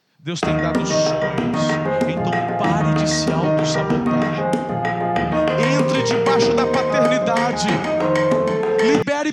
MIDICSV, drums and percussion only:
0, 0, Header, 1, 2, 480
1, 0, Start_track
1, 0, Key_signature, -3, "major"
1, 0, Tempo, 315126
1, 663, Time_signature, 4, 2, 24, 8
1, 13745, End_track
2, 0, Start_track
2, 0, Title_t, "Drums"
2, 652, Note_on_c, 9, 60, 70
2, 656, Note_on_c, 9, 63, 29
2, 804, Note_off_c, 9, 60, 0
2, 809, Note_off_c, 9, 63, 0
2, 895, Note_on_c, 9, 75, 53
2, 899, Note_on_c, 9, 63, 32
2, 1048, Note_off_c, 9, 75, 0
2, 1051, Note_off_c, 9, 63, 0
2, 1138, Note_on_c, 9, 60, 54
2, 1138, Note_on_c, 9, 63, 79
2, 1290, Note_off_c, 9, 60, 0
2, 1291, Note_off_c, 9, 63, 0
2, 1379, Note_on_c, 9, 63, 31
2, 1531, Note_off_c, 9, 63, 0
2, 1621, Note_on_c, 9, 60, 66
2, 1621, Note_on_c, 9, 63, 33
2, 1773, Note_off_c, 9, 60, 0
2, 1773, Note_off_c, 9, 63, 0
2, 1852, Note_on_c, 9, 75, 56
2, 1860, Note_on_c, 9, 63, 32
2, 2004, Note_off_c, 9, 75, 0
2, 2012, Note_off_c, 9, 63, 0
2, 2097, Note_on_c, 9, 63, 75
2, 2101, Note_on_c, 9, 60, 59
2, 2101, Note_on_c, 9, 61, 73
2, 2250, Note_off_c, 9, 63, 0
2, 2254, Note_off_c, 9, 60, 0
2, 2254, Note_off_c, 9, 61, 0
2, 2340, Note_on_c, 9, 63, 78
2, 2492, Note_off_c, 9, 63, 0
2, 2577, Note_on_c, 9, 75, 62
2, 2582, Note_on_c, 9, 60, 65
2, 2582, Note_on_c, 9, 63, 30
2, 2729, Note_off_c, 9, 75, 0
2, 2734, Note_off_c, 9, 60, 0
2, 2734, Note_off_c, 9, 63, 0
2, 2824, Note_on_c, 9, 63, 29
2, 2976, Note_off_c, 9, 63, 0
2, 3061, Note_on_c, 9, 63, 79
2, 3068, Note_on_c, 9, 60, 57
2, 3214, Note_off_c, 9, 63, 0
2, 3220, Note_off_c, 9, 60, 0
2, 3308, Note_on_c, 9, 63, 29
2, 3309, Note_on_c, 9, 60, 28
2, 3460, Note_off_c, 9, 63, 0
2, 3461, Note_off_c, 9, 60, 0
2, 3542, Note_on_c, 9, 75, 65
2, 3543, Note_on_c, 9, 63, 30
2, 3549, Note_on_c, 9, 60, 65
2, 3695, Note_off_c, 9, 63, 0
2, 3695, Note_off_c, 9, 75, 0
2, 3701, Note_off_c, 9, 60, 0
2, 3781, Note_on_c, 9, 63, 35
2, 3790, Note_on_c, 9, 60, 30
2, 3934, Note_off_c, 9, 63, 0
2, 3942, Note_off_c, 9, 60, 0
2, 4024, Note_on_c, 9, 63, 29
2, 4025, Note_on_c, 9, 75, 53
2, 4026, Note_on_c, 9, 60, 62
2, 4026, Note_on_c, 9, 61, 78
2, 4176, Note_off_c, 9, 63, 0
2, 4178, Note_off_c, 9, 60, 0
2, 4178, Note_off_c, 9, 61, 0
2, 4178, Note_off_c, 9, 75, 0
2, 4263, Note_on_c, 9, 63, 31
2, 4268, Note_on_c, 9, 60, 29
2, 4415, Note_off_c, 9, 63, 0
2, 4420, Note_off_c, 9, 60, 0
2, 4502, Note_on_c, 9, 63, 33
2, 4510, Note_on_c, 9, 60, 62
2, 4654, Note_off_c, 9, 63, 0
2, 4663, Note_off_c, 9, 60, 0
2, 4742, Note_on_c, 9, 75, 62
2, 4745, Note_on_c, 9, 63, 32
2, 4895, Note_off_c, 9, 75, 0
2, 4898, Note_off_c, 9, 63, 0
2, 4985, Note_on_c, 9, 63, 76
2, 4990, Note_on_c, 9, 60, 58
2, 5137, Note_off_c, 9, 63, 0
2, 5142, Note_off_c, 9, 60, 0
2, 5222, Note_on_c, 9, 63, 32
2, 5375, Note_off_c, 9, 63, 0
2, 5463, Note_on_c, 9, 63, 34
2, 5466, Note_on_c, 9, 60, 67
2, 5615, Note_off_c, 9, 63, 0
2, 5618, Note_off_c, 9, 60, 0
2, 5700, Note_on_c, 9, 75, 54
2, 5701, Note_on_c, 9, 63, 30
2, 5853, Note_off_c, 9, 75, 0
2, 5854, Note_off_c, 9, 63, 0
2, 5943, Note_on_c, 9, 63, 70
2, 5944, Note_on_c, 9, 60, 62
2, 5944, Note_on_c, 9, 61, 68
2, 6095, Note_off_c, 9, 63, 0
2, 6097, Note_off_c, 9, 60, 0
2, 6097, Note_off_c, 9, 61, 0
2, 6184, Note_on_c, 9, 63, 75
2, 6336, Note_off_c, 9, 63, 0
2, 6421, Note_on_c, 9, 63, 29
2, 6423, Note_on_c, 9, 75, 54
2, 6424, Note_on_c, 9, 60, 66
2, 6574, Note_off_c, 9, 63, 0
2, 6576, Note_off_c, 9, 75, 0
2, 6577, Note_off_c, 9, 60, 0
2, 6664, Note_on_c, 9, 63, 31
2, 6817, Note_off_c, 9, 63, 0
2, 6903, Note_on_c, 9, 63, 85
2, 6907, Note_on_c, 9, 60, 53
2, 7055, Note_off_c, 9, 63, 0
2, 7059, Note_off_c, 9, 60, 0
2, 7142, Note_on_c, 9, 63, 29
2, 7145, Note_on_c, 9, 60, 30
2, 7294, Note_off_c, 9, 63, 0
2, 7298, Note_off_c, 9, 60, 0
2, 7385, Note_on_c, 9, 63, 35
2, 7386, Note_on_c, 9, 60, 63
2, 7386, Note_on_c, 9, 75, 62
2, 7538, Note_off_c, 9, 60, 0
2, 7538, Note_off_c, 9, 63, 0
2, 7538, Note_off_c, 9, 75, 0
2, 7622, Note_on_c, 9, 63, 33
2, 7626, Note_on_c, 9, 60, 31
2, 7774, Note_off_c, 9, 63, 0
2, 7778, Note_off_c, 9, 60, 0
2, 7858, Note_on_c, 9, 63, 35
2, 7862, Note_on_c, 9, 75, 54
2, 7864, Note_on_c, 9, 60, 59
2, 7864, Note_on_c, 9, 61, 68
2, 8011, Note_off_c, 9, 63, 0
2, 8015, Note_off_c, 9, 75, 0
2, 8016, Note_off_c, 9, 60, 0
2, 8016, Note_off_c, 9, 61, 0
2, 8097, Note_on_c, 9, 63, 29
2, 8106, Note_on_c, 9, 60, 31
2, 8250, Note_off_c, 9, 63, 0
2, 8258, Note_off_c, 9, 60, 0
2, 8340, Note_on_c, 9, 63, 30
2, 8342, Note_on_c, 9, 60, 70
2, 8492, Note_off_c, 9, 63, 0
2, 8494, Note_off_c, 9, 60, 0
2, 8578, Note_on_c, 9, 65, 84
2, 8581, Note_on_c, 9, 75, 58
2, 8583, Note_on_c, 9, 63, 32
2, 8730, Note_off_c, 9, 65, 0
2, 8734, Note_off_c, 9, 75, 0
2, 8736, Note_off_c, 9, 63, 0
2, 8819, Note_on_c, 9, 66, 56
2, 8823, Note_on_c, 9, 60, 57
2, 8823, Note_on_c, 9, 63, 85
2, 8971, Note_off_c, 9, 66, 0
2, 8975, Note_off_c, 9, 63, 0
2, 8976, Note_off_c, 9, 60, 0
2, 9061, Note_on_c, 9, 65, 61
2, 9063, Note_on_c, 9, 63, 29
2, 9213, Note_off_c, 9, 65, 0
2, 9216, Note_off_c, 9, 63, 0
2, 9302, Note_on_c, 9, 63, 29
2, 9304, Note_on_c, 9, 60, 68
2, 9454, Note_off_c, 9, 63, 0
2, 9457, Note_off_c, 9, 60, 0
2, 9535, Note_on_c, 9, 75, 55
2, 9540, Note_on_c, 9, 65, 75
2, 9547, Note_on_c, 9, 63, 35
2, 9687, Note_off_c, 9, 75, 0
2, 9692, Note_off_c, 9, 65, 0
2, 9699, Note_off_c, 9, 63, 0
2, 9781, Note_on_c, 9, 60, 66
2, 9781, Note_on_c, 9, 61, 78
2, 9783, Note_on_c, 9, 63, 78
2, 9786, Note_on_c, 9, 66, 71
2, 9934, Note_off_c, 9, 60, 0
2, 9934, Note_off_c, 9, 61, 0
2, 9935, Note_off_c, 9, 63, 0
2, 9939, Note_off_c, 9, 66, 0
2, 10020, Note_on_c, 9, 63, 71
2, 10025, Note_on_c, 9, 65, 63
2, 10172, Note_off_c, 9, 63, 0
2, 10178, Note_off_c, 9, 65, 0
2, 10259, Note_on_c, 9, 63, 32
2, 10259, Note_on_c, 9, 75, 58
2, 10261, Note_on_c, 9, 60, 61
2, 10268, Note_on_c, 9, 65, 85
2, 10411, Note_off_c, 9, 63, 0
2, 10411, Note_off_c, 9, 75, 0
2, 10414, Note_off_c, 9, 60, 0
2, 10420, Note_off_c, 9, 65, 0
2, 10504, Note_on_c, 9, 63, 31
2, 10656, Note_off_c, 9, 63, 0
2, 10740, Note_on_c, 9, 63, 81
2, 10741, Note_on_c, 9, 65, 62
2, 10741, Note_on_c, 9, 66, 52
2, 10742, Note_on_c, 9, 60, 58
2, 10892, Note_off_c, 9, 63, 0
2, 10893, Note_off_c, 9, 65, 0
2, 10893, Note_off_c, 9, 66, 0
2, 10895, Note_off_c, 9, 60, 0
2, 10984, Note_on_c, 9, 63, 32
2, 10987, Note_on_c, 9, 60, 30
2, 11136, Note_off_c, 9, 63, 0
2, 11139, Note_off_c, 9, 60, 0
2, 11216, Note_on_c, 9, 75, 66
2, 11221, Note_on_c, 9, 63, 35
2, 11222, Note_on_c, 9, 65, 90
2, 11226, Note_on_c, 9, 60, 67
2, 11368, Note_off_c, 9, 75, 0
2, 11373, Note_off_c, 9, 63, 0
2, 11374, Note_off_c, 9, 65, 0
2, 11379, Note_off_c, 9, 60, 0
2, 11465, Note_on_c, 9, 63, 34
2, 11472, Note_on_c, 9, 60, 33
2, 11617, Note_off_c, 9, 63, 0
2, 11624, Note_off_c, 9, 60, 0
2, 11697, Note_on_c, 9, 75, 54
2, 11706, Note_on_c, 9, 63, 36
2, 11706, Note_on_c, 9, 65, 78
2, 11706, Note_on_c, 9, 66, 65
2, 11711, Note_on_c, 9, 60, 68
2, 11711, Note_on_c, 9, 61, 75
2, 11849, Note_off_c, 9, 75, 0
2, 11858, Note_off_c, 9, 63, 0
2, 11858, Note_off_c, 9, 65, 0
2, 11858, Note_off_c, 9, 66, 0
2, 11864, Note_off_c, 9, 60, 0
2, 11864, Note_off_c, 9, 61, 0
2, 11945, Note_on_c, 9, 65, 62
2, 11949, Note_on_c, 9, 60, 30
2, 11951, Note_on_c, 9, 63, 32
2, 12097, Note_off_c, 9, 65, 0
2, 12101, Note_off_c, 9, 60, 0
2, 12103, Note_off_c, 9, 63, 0
2, 12187, Note_on_c, 9, 63, 30
2, 12193, Note_on_c, 9, 60, 68
2, 12339, Note_off_c, 9, 63, 0
2, 12345, Note_off_c, 9, 60, 0
2, 12421, Note_on_c, 9, 75, 69
2, 12423, Note_on_c, 9, 65, 80
2, 12426, Note_on_c, 9, 63, 30
2, 12573, Note_off_c, 9, 75, 0
2, 12575, Note_off_c, 9, 65, 0
2, 12578, Note_off_c, 9, 63, 0
2, 12660, Note_on_c, 9, 66, 54
2, 12664, Note_on_c, 9, 63, 80
2, 12673, Note_on_c, 9, 60, 64
2, 12812, Note_off_c, 9, 66, 0
2, 12817, Note_off_c, 9, 63, 0
2, 12825, Note_off_c, 9, 60, 0
2, 12910, Note_on_c, 9, 63, 34
2, 12910, Note_on_c, 9, 65, 58
2, 13062, Note_off_c, 9, 63, 0
2, 13062, Note_off_c, 9, 65, 0
2, 13146, Note_on_c, 9, 63, 34
2, 13149, Note_on_c, 9, 60, 71
2, 13298, Note_off_c, 9, 63, 0
2, 13301, Note_off_c, 9, 60, 0
2, 13381, Note_on_c, 9, 75, 58
2, 13388, Note_on_c, 9, 63, 30
2, 13394, Note_on_c, 9, 65, 77
2, 13533, Note_off_c, 9, 75, 0
2, 13540, Note_off_c, 9, 63, 0
2, 13546, Note_off_c, 9, 65, 0
2, 13626, Note_on_c, 9, 63, 85
2, 13629, Note_on_c, 9, 60, 69
2, 13629, Note_on_c, 9, 61, 84
2, 13629, Note_on_c, 9, 66, 71
2, 13745, Note_off_c, 9, 60, 0
2, 13745, Note_off_c, 9, 61, 0
2, 13745, Note_off_c, 9, 63, 0
2, 13745, Note_off_c, 9, 66, 0
2, 13745, End_track
0, 0, End_of_file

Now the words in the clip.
Deus tem dado sonhos. Então pare de se auto-sabotar. Entre debaixo da paternidade. Libere